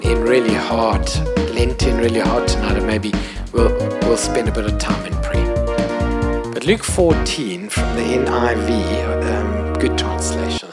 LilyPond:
<<
  \new Staff \with { instrumentName = "Analog synth lead" } { \time 4/4 \key ees \minor \tempo 4 = 136 bes'8 des''8 ees''8 des''4~ des''16 ces''16 bes'8 bes'8 | des''2. r4 | ces''8 des''8 ees''8 f''8 ees''4. d''8~ | d''2. r4 |
ees''16 r4 r16 ees''2~ ees''8~ | ees''1 | }
  \new Staff \with { instrumentName = "Analog polysynth" } { \time 4/4 \key ees \minor <bes ees' ges' bes'>16 r16 <bes ees' ges' bes'>16 <bes ees' ges' bes'>4 r2 r16 | <bes des' ges' bes'>8 r16 <bes des' ges' bes'>16 r16 <bes des' ges' bes'>4 r4. r16 | <ces' ees' aes' ces''>16 r16 <ces' ees' aes' ces''>16 <ces' ees' aes' ces''>4 r2 r16 | <bes d' f' bes'>8 r16 <bes d' f' bes'>16 r16 <bes d' f' bes'>4 r4. r16 |
<bes ees' ges' bes'>16 r4 r16 <bes ees' ges' bes'>2~ <bes ees' ges' bes'>8~ | <bes ees' ges' bes'>1 | }
  \new Staff \with { instrumentName = "Analog synth bass" } { \clef bass \time 4/4 \key ees \minor ees,16 r16 ees16 r16 ees,16 r16 ees,16 r16 ees,16 r16 ees16 r16 ees,16 r16 ees,16 r16 | ges,,16 r16 ges,16 r16 ges,,16 r16 ges,,16 r16 ges,,16 r16 ges,16 r16 ges,,16 r16 ges,,16 r16 | aes,,16 r16 aes,16 r16 aes,,16 r16 aes,,16 r16 aes,,16 r16 aes,16 r16 aes,,16 r16 aes,,16 r16 | bes,,16 r16 bes,16 r16 bes,,16 r16 bes,,16 r16 bes,,16 r16 bes,16 r16 bes,,16 r16 bes,,16 r16 |
ees,8 r4 ees,2~ ees,8~ | ees,1 | }
  \new DrumStaff \with { instrumentName = "Drums" } \drummode { \time 4/4 <hh bd>16 hh16 hh16 hh16 <hh sn>16 hh16 hh16 hh16 <hh bd>16 hh16 <hh bd>16 hh16 <hh sn>16 hh16 <hh bd>16 hh16 | <hh bd>16 hh16 hh16 hh16 <hh sn>16 hh16 <hh bd>16 hh16 <hh bd>16 hh16 hh16 hh16 <hh sn>16 hh16 hh16 hh16 | <hh bd>16 hh16 hh16 hh16 <hh sn>16 hh16 hh16 hh16 <hh bd>16 hh16 <hh bd>16 hh16 <hh sn>16 hh16 <hh bd>16 hh16 | <hh bd>16 hh16 <hh bd>16 hh16 <hh sn>16 hh16 <hh bd>16 hh16 <hh bd>16 hh16 hh16 hh16 <hh tommh>16 hh16 <hh toml>16 <hh tomfh>16 |
<bd sn>4 r8 <cymc bd>8 r4 r4 | r4 r4 r4 r4 | }
>>